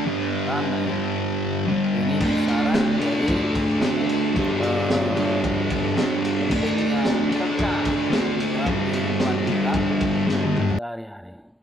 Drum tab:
CC |----------------|x---------------|----------------|x---------------|
RD |----------------|--x-x-x-x-x-x-x-|x-x-x-x-x-x-x-x-|--x-x-x-x-x-x-x-|
SD |----------------|----o-------o---|----o-------o---|----o-------o---|
T1 |----------------|----------------|----------------|----------------|
T2 |----------------|----------------|----------------|----------------|
FT |----------------|----------------|----------------|----------------|
BD |----------------|o-------o-o-----|o-------o-o-----|o-------o-o-----|

CC |----------------|
RD |x-x-x-x-x-x-----|
SD |----o-------o---|
T1 |-------------o--|
T2 |--------------o-|
FT |---------------o|
BD |o-------o-o-----|